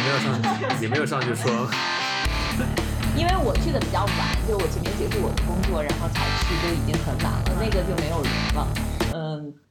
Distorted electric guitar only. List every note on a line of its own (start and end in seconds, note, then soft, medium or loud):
0.00 0.16 D2 medium
0.00 0.17 A2 medium
0.00 0.17 D3 medium
0.19 0.42 D2 medium
0.19 0.42 A2 medium
0.44 0.67 D2 medium
0.44 0.67 A2 medium
0.70 0.93 D2 medium
0.70 0.93 A2 medium
0.95 1.19 D2 medium
0.95 1.19 A2 medium
1.21 1.45 D2 medium
1.21 1.45 A2 medium
1.47 1.71 D2 medium
1.47 1.71 A2 medium
1.72 1.97 F2 medium
1.72 1.97 C3 medium
1.72 1.98 F3 medium
1.99 2.24 C3 medium
1.99 2.24 G3 medium
1.99 2.24 C4 loud
2.24 2.49 D2 medium
2.24 2.50 A2 medium
2.24 2.50 D3 medium
2.51 2.75 D2 medium
2.51 2.75 A2 medium
2.77 3.01 D2 medium
2.77 3.01 A2 medium
3.03 3.27 D2 medium
3.03 3.27 A2 medium
3.29 3.53 D2 medium
3.29 3.53 A2 medium
3.55 3.79 D2 medium
3.55 3.79 A2 medium
3.81 4.05 D2 medium
3.81 4.05 A2 medium
4.07 4.32 D2 medium
4.07 4.32 A2 medium
4.07 4.32 D3 loud
4.33 4.57 D2 medium
4.33 4.57 A2 medium
4.59 4.83 D2 medium
4.59 4.83 A2 medium
4.86 5.09 D2 medium
4.86 5.10 A2 medium
5.11 5.35 D2 medium
5.11 5.35 A2 medium
5.38 5.61 D2 medium
5.38 5.61 A2 medium
5.64 5.88 D2 medium
5.64 5.88 A2 medium
5.90 6.13 D2 medium
5.90 6.14 A2 medium
6.15 6.40 G2 medium
6.15 6.41 D3 loud
6.15 6.41 G3 medium
6.42 6.67 D2 medium
6.42 6.67 A2 medium
6.42 6.67 D3 medium
6.69 6.92 D2 medium
6.69 6.92 A2 medium
6.94 7.17 D2 medium
6.94 7.17 A2 medium
7.19 7.43 D2 medium
7.19 7.44 A2 medium
7.46 7.70 D2 medium
7.46 7.70 A2 medium
7.72 7.96 D2 medium
7.72 7.96 A2 medium
7.98 8.22 D2 medium
7.98 8.22 A2 medium
8.24 8.49 D2 medium
8.24 8.49 A2 medium
8.24 8.49 D3 loud
8.50 8.73 D2 medium
8.50 8.74 A2 medium
8.76 8.99 D2 medium
8.76 9.00 A2 medium
9.02 9.14 D2 medium
9.02 9.14 A2 medium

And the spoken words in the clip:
你没有上你没有上去说，因为我去的比较晚，就我前面结束我的工作，然后才去，就已经很晚了，那个就没有人了。嗯，